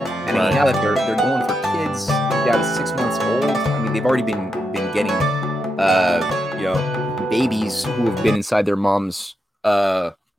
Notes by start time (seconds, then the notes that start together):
Already playing: A3 C4 F4
0.05 F2 F3 D5, darbuka tek
0.17 darbuka tek
0.27 D3 A3 C4 F4 B4, darbuka tek
0.50 G2 G3 C#5, darbuka dum
0.73 F#3 B3 D4 G4 D5, darbuka tek
0.95 G3 B3 D4 G4 E5, darbuka tek
1.07 darbuka tek
1.17 D3 B3 F#5, darbuka tek
1.30 darbuka tek
1.39 B3 D4 G4, darbuka tek
1.49 B3 G5
1.63 G2 D4 A5, darbuka tek
1.75 darbuka tek
1.85 B3 D4 G4, darbuka tek
2.07 A2 G3 D5, darbuka dum
2.28 E3 A3 C#4 G4 C#5, darbuka tek
2.52 E3 A3 C#4 G4 B4, darbuka tek
2.65 darbuka tek
2.75 E2, darbuka tek
2.87 darbuka tek
2.98 E3 A3 C#4 G4 C#5, darbuka tek
3.20 A2 E3 C#5, darbuka tek
3.33 darbuka tek
3.42 F#3 A3 C#4 G4 D5, darbuka tek
3.48 G3 E5
3.55 F#3 D5
3.64 D3 F#3 D5, darbuka dum
3.87 A3 D4 F#4, darbuka tek
4.09 A3 D4 F#4, darbuka tek
4.32 A2, darbuka tek
4.53 A3 D4 F#4, darbuka tek
4.76 D3 B4, darbuka tek
4.87 darbuka tek
4.98 A3 D4 F#4, darbuka tek
5.09 E3 C#5, darbuka tek
5.20 D3 F#3 D5, darbuka dum
5.41 A3 D4 F#4, darbuka tek
5.63 A3 D4 F#4, darbuka tek
5.77 darbuka tek
5.87 A2 A3 F#5, darbuka tek
5.97 darbuka tek
6.08 A3 D4 F#4, darbuka tek
6.21 F#3 D5
6.29 D3 F#3 C#5, darbuka tek, darbuka dum
6.41 darbuka tek
6.52 A3 D4 F#4, darbuka tek
6.74 B2 D3 B4, darbuka dum
6.94 B3 D4 F#4, darbuka tek
7.18 B3 D4 F#4, darbuka tek
7.30 darbuka tek
7.41 F#2, darbuka tek
7.51 darbuka tek
7.62 B3 D4 F#4, darbuka tek
7.84 B2 D3 B4, darbuka tek, darbuka dum
7.96 darbuka tek
8.06 B3 D4 F#4, darbuka tek
8.17 E3 C#5
8.27 E3 G#3 D5, darbuka dum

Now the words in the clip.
And right. I mean, now that they're they're going for kids down to six months old, I mean, they've already been been getting, uh, you know, babies who have been inside their mom's uh